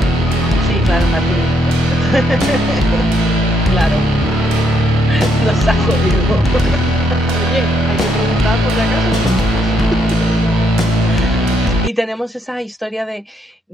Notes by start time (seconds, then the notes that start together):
0.01 E1 E2 B2 E3 C#4 G#4 D#5, kick
0.31 crash
0.50 D1 D2 A2, kick
0.71 C#1 C#2 G#2
0.85 E1 E2 B2 E3 E4 B4 F#5, kick
1.01 kick, crash
1.71 crash
2.40 C#1 C#2 G#2 C#3 C#4 G#4 D#5, snare, crash
2.81 A1 A2 E3 A3 E4 B4, kick
3.12 crash
3.66 B1 B2 F#3 C#4 G#4 D#5, kick
3.80 C#1 C#2 G#2 C#3, kick, crash
4.19 D1 D2 A2 D3 D4 A4 E5
4.51 crash
5.21 snare, crash
5.58 E1 E2 B2 E3 C#4 G#4 D#5, kick
5.91 crash
6.10 D1 D2 A2, kick
6.29 C#1 C#2 G#2
6.44 E1 E2 B2 E3 E4 B4 F#5, kick
6.59 kick, crash
7.29 crash
7.98 C#1 C#2 G#2 C#3 C#4 G#4 D#5, snare, crash
8.39 A1 A2 E3 A3 E4 B4, kick
8.70 crash
9.12 snare
9.21 B1 B2 F#3 C#4 G#4 D#5
9.26 snare
9.34 A2 A3 E4 B4
9.38 A1 E3 A3, kick, crash
9.78 A1 A2 E3 A3, kick
10.09 crash
10.78 snare, crash
11.17 B1 B2 F#3 B3, kick
11.47 crash
11.66 A1 A2 E3, kick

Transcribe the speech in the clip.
Sí, claro, para ti. claro. Nos ha jodido. Oye, hay que preguntar por si acaso. Y tenemos esa historia de